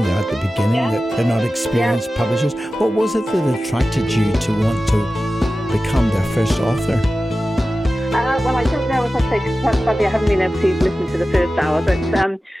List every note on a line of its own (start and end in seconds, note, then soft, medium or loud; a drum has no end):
0.02 0.30 C3 medium
0.02 0.30 E3 medium
0.02 0.31 G3 medium
0.02 0.30 C4 medium
0.02 0.28 E4 medium
0.02 0.54 A4 medium
0.02 0.29 C5 medium
0.29 0.55 G3 soft
0.29 0.56 C4 soft
0.29 0.57 E4 medium
0.29 1.41 E5 medium
0.55 0.84 E3 medium
0.55 0.84 G3 medium
0.55 0.83 C4 medium
0.55 0.81 E4 medium
0.55 0.85 B4 medium
0.82 1.10 G3 soft
0.82 1.10 C4 soft
0.82 1.10 E4 soft
0.82 1.11 A4 medium
1.09 1.38 C3 medium
1.09 1.38 E3 medium
1.09 1.38 G3 medium
1.09 1.36 C4 medium
1.09 1.35 E4 medium
1.09 1.39 F#4 medium
1.36 1.64 G3 soft
1.36 1.65 C4 soft
1.36 1.64 E4 medium
1.36 1.65 E4 medium
1.36 2.43 C5 medium
1.64 1.92 C3 medium
1.64 1.92 E3 medium
1.64 1.92 G3 medium
1.64 1.91 C4 medium
1.64 1.90 E4 medium
1.64 1.92 A4 medium
1.91 2.18 G3 soft
1.91 2.18 C4 soft
1.91 2.19 E4 soft
1.91 2.19 G4 medium
2.18 2.46 C3 medium
2.18 2.46 E3 medium
2.18 2.46 G3 medium
2.18 2.45 C4 medium
2.18 2.44 E4 medium
2.18 2.70 A4 medium
2.45 2.71 G3 soft
2.45 2.73 C4 soft
2.45 2.73 E4 soft
2.71 2.99 E3 medium
2.71 3.00 G3 medium
2.71 2.99 C4 medium
2.71 2.97 E4 medium
2.71 3.00 B4 medium
2.98 3.26 G3 soft
2.98 3.27 C4 soft
2.98 3.26 E4 medium
2.98 3.27 C5 medium
3.26 3.54 C3 medium
3.26 3.54 E3 medium
3.26 3.54 G3 medium
3.26 3.53 C4 medium
3.26 3.52 E4 medium
3.26 3.54 A4 medium
3.53 3.82 G3 soft
3.53 3.81 C4 soft
3.53 3.81 E4 medium
3.53 3.81 G4 medium
3.80 4.03 A1 medium
3.80 4.08 A2 medium
3.80 4.08 E3 medium
3.80 4.09 A3 medium
3.80 4.08 C#4 medium
3.80 4.06 E4 medium
3.80 4.35 A4 medium
3.80 4.07 A4 medium
3.80 kick loud
3.80 closed hi-hat medium
4.07 4.30 A1 medium
4.07 4.34 A3 soft
4.07 4.35 C#4 soft
4.07 4.35 E4 soft
4.07 4.35 G#4 medium
4.07 open hi-hat medium
4.34 4.57 A1 medium
4.34 4.61 A2 medium
4.34 4.62 E3 medium
4.34 4.62 A3 medium
4.34 4.61 C#4 medium
4.34 4.59 E4 medium
4.34 4.85 A4 medium
4.34 4.60 B4 medium
4.34 kick loud
4.34 snare loud
4.34 closed hi-hat medium
4.61 4.84 G#1 medium
4.61 4.88 A3 soft
4.61 4.89 C#4 soft
4.61 4.88 E4 soft
4.61 5.73 C#5 medium
4.61 open hi-hat medium
4.88 5.11 A1 medium
4.88 5.15 E3 medium
4.88 5.16 A3 medium
4.88 5.16 C#4 medium
4.88 5.14 E4 medium
4.88 5.15 B4 medium
4.88 kick loud
4.88 closed hi-hat medium
5.15 5.38 A1 medium
5.15 5.42 C#4 soft
5.15 5.42 E4 soft
5.15 5.43 A4 medium
5.15 open hi-hat medium
5.19 5.41 A3 soft
5.41 5.64 A1 medium
5.41 5.69 A2 medium
5.41 5.69 E3 medium
5.41 5.70 A3 medium
5.41 5.69 C#4 medium
5.41 5.67 E4 medium
5.41 5.69 F#4 medium
5.41 kick loud
5.41 snare loud
5.41 closed hi-hat medium
5.69 5.91 G#1 medium
5.69 5.96 A3 soft
5.69 5.96 C#4 soft
5.69 5.96 E4 soft
5.69 5.96 E4 medium
5.69 5.98 A4 medium
5.69 open hi-hat medium
5.95 6.18 A1 medium
5.95 6.23 A2 medium
5.95 6.23 E3 medium
5.95 6.24 A3 medium
5.95 6.23 C#4 medium
5.95 6.21 E4 medium
5.95 6.23 A4 medium
5.95 6.51 C#5 medium
5.95 kick loud
5.95 closed hi-hat medium
6.22 6.45 A1 medium
6.22 6.50 A3 soft
6.22 6.50 C#4 soft
6.22 6.50 E4 soft
6.22 6.50 G#4 medium
6.22 open hi-hat medium
6.50 6.72 A1 medium
6.50 6.77 A2 medium
6.50 6.77 E3 medium
6.50 6.77 A3 medium
6.50 6.76 C#4 medium
6.50 6.74 E4 medium
6.50 7.01 A4 medium
6.50 6.78 D5 medium
6.50 kick loud
6.50 snare loud
6.50 closed hi-hat medium
6.76 6.99 G#1 medium
6.76 7.04 C#4 soft
6.76 7.03 E4 soft
6.76 7.82 E5 loud
6.76 open hi-hat medium
7.02 7.26 A1 medium
7.02 7.30 E3 medium
7.02 7.31 A3 medium
7.02 7.30 C#4 medium
7.02 7.29 E4 medium
7.02 7.31 B4 medium
7.02 kick loud
7.02 closed hi-hat medium
7.30 7.53 A1 medium
7.30 7.57 A3 soft
7.30 7.58 C#4 soft
7.30 7.57 E4 soft
7.30 7.58 A4 medium
7.30 open hi-hat medium
7.57 7.80 A1 medium
7.57 7.85 A2 medium
7.57 7.85 E3 medium
7.57 7.85 A3 medium
7.57 7.85 C#4 medium
7.57 7.82 E4 medium
7.57 7.85 F#4 medium
7.57 kick loud
7.57 snare loud
7.57 closed hi-hat medium
7.83 8.29 C2 medium
7.83 8.11 G3 soft
7.83 8.11 C4 medium
7.83 8.11 E4 medium
7.83 8.12 E4 medium
7.83 8.13 C5 medium
7.83 kick loud
7.83 open hi-hat medium
8.11 8.38 C3 medium
8.11 8.38 E3 medium
8.11 8.39 G3 medium
8.11 8.38 C4 medium
8.11 8.36 E4 medium
8.11 8.39 A4 medium
8.11 8.67 A4 medium
8.11 closed hi-hat medium
8.38 8.61 C2 medium
8.38 8.64 G3 soft
8.38 8.65 C4 soft
8.38 8.65 E4 soft
8.38 8.66 G4 medium
8.38 open hi-hat medium
8.64 8.88 C2 medium
8.64 8.92 C3 medium
8.64 8.92 E3 medium
8.64 8.92 G3 medium
8.64 8.91 C4 medium
8.64 8.90 E4 medium
8.64 9.16 A4 medium
8.64 9.05 B4 medium
8.64 kick loud
8.64 snare loud
8.64 closed hi-hat medium
8.91 9.15 C2 medium
8.91 9.18 G3 soft
8.91 9.20 C4 soft
8.91 9.19 E4 soft
8.91 open hi-hat medium
9.07 9.20 B4 medium
9.18 9.41 C2 medium
9.18 9.46 E3 medium
9.18 9.46 G3 medium
9.18 9.46 C4 medium
9.18 9.44 E4 medium
9.18 9.97 A4 medium
9.18 9.46 B4 medium
9.18 kick loud
9.18 closed hi-hat medium
9.46 9.68 C2 medium
9.46 9.72 G3 soft
9.46 9.73 C4 soft
9.46 9.73 E4 soft
9.46 9.73 A4 medium
9.46 open hi-hat medium
9.72 9.95 C2 medium
9.72 10.00 C3 medium
9.72 10.00 E3 medium
9.72 10.00 G3 medium
9.72 10.00 C4 medium
9.72 9.98 E4 medium
9.72 9.99 F#4 medium
9.72 kick loud
9.72 snare loud
9.72 closed hi-hat medium
9.99 10.22 D2 medium
9.99 10.27 G3 soft
9.99 10.28 C4 soft
9.99 10.27 E4 medium
9.99 10.26 E4 medium
9.99 11.84 G#4 medium
9.99 open hi-hat medium
10.27 10.49 E2 medium
10.27 10.54 E3 medium
10.27 10.54 G#3 medium
10.27 10.53 B3 medium
10.27 10.51 E4 medium
10.27 10.54 G#4 medium
10.27 kick medium
10.27 closed hi-hat medium
10.52 10.76 E2 medium
10.52 10.80 G#3 soft
10.52 10.81 B3 soft
10.52 10.80 E4 soft
10.52 10.81 F#4 medium
10.52 open hi-hat medium
10.80 11.03 E2 loud
10.80 11.07 E3 medium
10.80 11.08 G#3 medium
10.80 11.07 B3 medium
10.80 11.05 E4 medium
10.80 11.31 G#4 medium
10.80 kick loud
10.80 snare loud
10.80 closed hi-hat medium
11.06 11.35 D2 medium
11.06 11.33 G#3 soft
11.06 11.34 B3 medium
11.06 11.34 E4 medium
11.06 open hi-hat medium
11.33 11.57 E2 medium
11.33 11.61 E3 medium
11.33 11.61 G#3 medium
11.33 11.60 B3 medium
11.33 11.58 E4 medium
11.33 11.61 B4 medium
11.33 kick loud
11.33 closed hi-hat medium
11.59 11.84 E2 medium
11.59 11.87 G#3 soft
11.59 11.88 B3 soft
11.59 11.87 E4 medium
11.59 11.88 A4 medium
11.59 open hi-hat medium
11.88 12.10 E2 medium
11.88 12.15 E3 medium
11.88 12.15 G#3 medium
11.88 12.14 B3 medium
11.88 12.13 E4 medium
11.88 12.16 F#4 medium
11.88 kick loud
11.88 snare soft
12.01 snare medium
12.14 12.23 C#2 medium
12.14 12.23 G#3 soft
12.14 12.23 B3 medium
12.14 12.23 E4 medium
12.14 snare medium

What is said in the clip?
They're at the beginning. Yeah. They're, they're, not experienced yeah. publishers. What was it that attracted you to want to become their first author? Uh, well, I don't know, as I say, because sadly I haven't been able to listen to the first hour, but um,